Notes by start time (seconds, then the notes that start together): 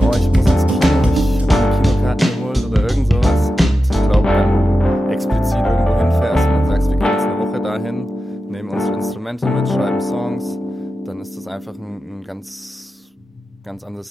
Already playing: G3 C4 D4 F4 A4
0.00 C4, kick, maracas
0.13 F1, muted nylon-string guitar stroke, closed hi-hat, maracas
0.34 kick, maracas
0.46 E2 G3 C4 D4 F4, kick, closed hi-hat, maracas
0.50 A4
0.68 C4, maracas
0.79 D2 F3 C4 D4 D#4, finger snap, snare, closed hi-hat, maracas
0.84 F#3 A4
1.04 kick, maracas
1.16 F#1 D4, closed hi-hat
1.39 maracas
1.49 G1 G3 A#3 D4 F4, kick, closed hi-hat
1.53 A4
1.84 kick, snare, closed hi-hat
2.19 finger snap, snare, closed hi-hat
2.55 A#1, closed hi-hat
2.76 kick
2.89 G1, closed hi-hat
3.11 kick
3.22 D2 G3 A#3 D4 F4, kick, closed hi-hat
3.27 A4
3.58 C2, finger snap, snare, closed hi-hat
3.90 G1 G3 A#3 D4 E4, closed hi-hat
3.94 A4
4.14 kick
4.25 F1 G3 C4 D4 F4
4.29 A4
4.81 G3 C4 D4 F4
4.85 C5
5.30 A1 E5 A5
5.52 D5 G5
5.65 F1 C5 F5
5.86 A4 D5
6.00 E2 A4 E5
6.21 A4 D5
6.32 D2 F#3 C4 D4 D#4
6.36 A4
6.69 F#1
7.01 G3 A#3 D4 F4
7.05 A4
8.73 G3 A#3 D4 F4
8.77 A4
9.42 C3 G3 A#3 D4 E4
9.47 A4
9.70 G3
9.74 C4
9.79 D4
9.83 F4
9.87 A4